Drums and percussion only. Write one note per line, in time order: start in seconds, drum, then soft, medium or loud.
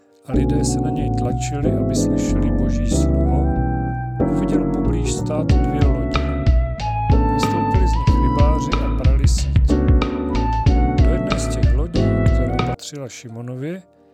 5.49 kick loud
5.49 closed hi-hat loud
5.81 kick medium
5.81 closed hi-hat medium
6.14 cross-stick loud
6.14 closed hi-hat medium
6.46 kick medium
6.46 closed hi-hat medium
6.80 closed hi-hat medium
7.10 kick medium
7.10 closed hi-hat medium
7.43 cross-stick medium
7.43 closed hi-hat medium
7.74 kick medium
7.74 closed hi-hat medium
7.93 closed hi-hat soft
8.07 kick loud
8.07 closed hi-hat medium
8.39 kick medium
8.39 closed hi-hat medium
8.72 cross-stick loud
8.72 closed hi-hat loud
9.04 kick medium
9.04 closed hi-hat medium
9.24 kick medium
9.38 closed hi-hat medium
9.56 kick medium
9.70 closed hi-hat medium
9.88 kick medium
10.02 cross-stick loud
10.02 closed hi-hat medium
10.35 cross-stick soft
10.35 closed hi-hat medium
10.53 closed hi-hat soft
10.66 kick loud
10.66 closed hi-hat loud
10.98 kick medium
10.98 closed hi-hat medium
11.30 cross-stick loud
11.30 closed hi-hat loud
11.63 kick medium
11.63 closed hi-hat medium
11.96 closed hi-hat medium
12.26 kick medium
12.26 closed hi-hat medium
12.59 cross-stick loud
12.59 closed hi-hat medium